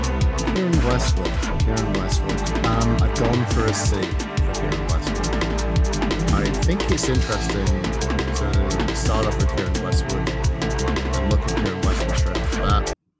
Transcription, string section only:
0, 0, Header, 1, 2, 480
1, 0, Start_track
1, 0, Key_signature, 0, "minor"
1, 0, Tempo, 346821
1, 293, Time_signature, 4, 2, 24, 8
1, 17899, End_track
2, 0, Start_track
2, 0, Title_t, "String section"
2, 0, Program_c, 0, 48
2, 0, Note_on_c, 0, 48, 83
2, 0, Note_on_c, 0, 57, 78
2, 0, Note_on_c, 0, 59, 92
2, 2158, Note_off_c, 0, 48, 0
2, 2158, Note_off_c, 0, 59, 0
2, 2212, Note_on_c, 0, 50, 83
2, 2212, Note_on_c, 0, 55, 76
2, 9837, Note_off_c, 0, 50, 0
2, 9837, Note_off_c, 0, 55, 0
2, 9838, Note_off_c, 0, 57, 0
2, 9892, Note_on_c, 0, 48, 85
2, 9892, Note_on_c, 0, 57, 76
2, 17517, Note_off_c, 0, 48, 0
2, 17574, Note_on_c, 0, 55, 76
2, 17575, Note_on_c, 0, 50, 86
2, 17899, Note_off_c, 0, 50, 0
2, 17899, Note_off_c, 0, 55, 0
2, 17899, Note_off_c, 0, 57, 0
2, 17899, End_track
0, 0, End_of_file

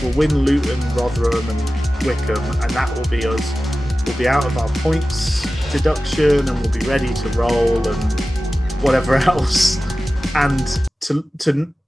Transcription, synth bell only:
0, 0, Header, 1, 2, 480
1, 0, Start_track
1, 0, Key_signature, 3, "minor"
1, 0, Tempo, 342857
1, 420, Time_signature, 4, 2, 24, 8
1, 15226, End_track
2, 0, Start_track
2, 0, Title_t, "Synth bell"
2, 0, Program_c, 0, 98
2, 420, Note_on_c, 0, 65, 99
2, 508, Note_off_c, 0, 65, 0
2, 900, Note_on_c, 0, 65, 78
2, 1119, Note_off_c, 0, 65, 0
2, 1140, Note_on_c, 0, 65, 101
2, 1228, Note_off_c, 0, 65, 0
2, 1620, Note_on_c, 0, 65, 77
2, 1839, Note_off_c, 0, 65, 0
2, 1860, Note_on_c, 0, 65, 98
2, 1948, Note_off_c, 0, 65, 0
2, 2341, Note_on_c, 0, 65, 83
2, 2559, Note_off_c, 0, 65, 0
2, 2581, Note_on_c, 0, 65, 98
2, 2668, Note_off_c, 0, 65, 0
2, 3061, Note_on_c, 0, 65, 76
2, 3280, Note_off_c, 0, 65, 0
2, 3300, Note_on_c, 0, 65, 99
2, 3388, Note_off_c, 0, 65, 0
2, 3780, Note_on_c, 0, 65, 76
2, 3999, Note_off_c, 0, 65, 0
2, 4020, Note_on_c, 0, 65, 103
2, 4108, Note_off_c, 0, 65, 0
2, 4500, Note_on_c, 0, 65, 74
2, 4719, Note_off_c, 0, 65, 0
2, 4741, Note_on_c, 0, 65, 103
2, 4828, Note_off_c, 0, 65, 0
2, 5220, Note_on_c, 0, 65, 82
2, 5439, Note_off_c, 0, 65, 0
2, 5461, Note_on_c, 0, 65, 103
2, 5548, Note_off_c, 0, 65, 0
2, 5940, Note_on_c, 0, 65, 78
2, 6159, Note_off_c, 0, 65, 0
2, 6181, Note_on_c, 0, 65, 98
2, 6268, Note_off_c, 0, 65, 0
2, 6661, Note_on_c, 0, 65, 77
2, 6880, Note_off_c, 0, 65, 0
2, 6900, Note_on_c, 0, 65, 106
2, 6988, Note_off_c, 0, 65, 0
2, 7380, Note_on_c, 0, 65, 78
2, 7599, Note_off_c, 0, 65, 0
2, 7620, Note_on_c, 0, 65, 98
2, 7708, Note_off_c, 0, 65, 0
2, 8101, Note_on_c, 0, 66, 100
2, 8188, Note_off_c, 0, 66, 0
2, 8340, Note_on_c, 0, 66, 99
2, 8486, Note_off_c, 0, 66, 0
2, 8580, Note_on_c, 0, 66, 78
2, 8799, Note_off_c, 0, 66, 0
2, 8821, Note_on_c, 0, 66, 102
2, 8908, Note_off_c, 0, 66, 0
2, 9061, Note_on_c, 0, 66, 98
2, 9207, Note_off_c, 0, 66, 0
2, 9300, Note_on_c, 0, 66, 76
2, 9519, Note_off_c, 0, 66, 0
2, 9539, Note_on_c, 0, 66, 100
2, 9627, Note_off_c, 0, 66, 0
2, 9781, Note_on_c, 0, 66, 103
2, 9926, Note_off_c, 0, 66, 0
2, 10020, Note_on_c, 0, 66, 82
2, 10239, Note_off_c, 0, 66, 0
2, 10259, Note_on_c, 0, 66, 96
2, 10348, Note_off_c, 0, 66, 0
2, 10500, Note_on_c, 0, 66, 99
2, 10646, Note_off_c, 0, 66, 0
2, 10740, Note_on_c, 0, 66, 77
2, 10959, Note_off_c, 0, 66, 0
2, 10981, Note_on_c, 0, 66, 97
2, 11068, Note_off_c, 0, 66, 0
2, 11219, Note_on_c, 0, 66, 102
2, 11366, Note_off_c, 0, 66, 0
2, 11459, Note_on_c, 0, 66, 76
2, 11679, Note_off_c, 0, 66, 0
2, 11700, Note_on_c, 0, 66, 105
2, 11788, Note_off_c, 0, 66, 0
2, 11939, Note_on_c, 0, 66, 98
2, 12086, Note_off_c, 0, 66, 0
2, 12179, Note_on_c, 0, 66, 75
2, 12399, Note_off_c, 0, 66, 0
2, 12419, Note_on_c, 0, 66, 106
2, 12507, Note_off_c, 0, 66, 0
2, 12659, Note_on_c, 0, 66, 105
2, 12806, Note_off_c, 0, 66, 0
2, 12899, Note_on_c, 0, 66, 80
2, 13119, Note_off_c, 0, 66, 0
2, 13139, Note_on_c, 0, 66, 102
2, 13227, Note_off_c, 0, 66, 0
2, 13379, Note_on_c, 0, 66, 97
2, 13526, Note_off_c, 0, 66, 0
2, 13619, Note_on_c, 0, 66, 76
2, 13838, Note_off_c, 0, 66, 0
2, 13859, Note_on_c, 0, 66, 99
2, 13947, Note_off_c, 0, 66, 0
2, 14100, Note_on_c, 0, 66, 96
2, 14246, Note_off_c, 0, 66, 0
2, 14340, Note_on_c, 0, 66, 74
2, 14559, Note_off_c, 0, 66, 0
2, 14580, Note_on_c, 0, 66, 106
2, 14668, Note_off_c, 0, 66, 0
2, 14819, Note_on_c, 0, 66, 96
2, 14966, Note_off_c, 0, 66, 0
2, 15060, Note_on_c, 0, 66, 78
2, 15148, Note_off_c, 0, 66, 0
2, 15226, End_track
0, 0, End_of_file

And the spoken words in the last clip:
We'll win Luton, Rotherham, and Wycombe, and that will be us. We'll be out of our points deduction, and we'll be ready to roll and whatever else. And to to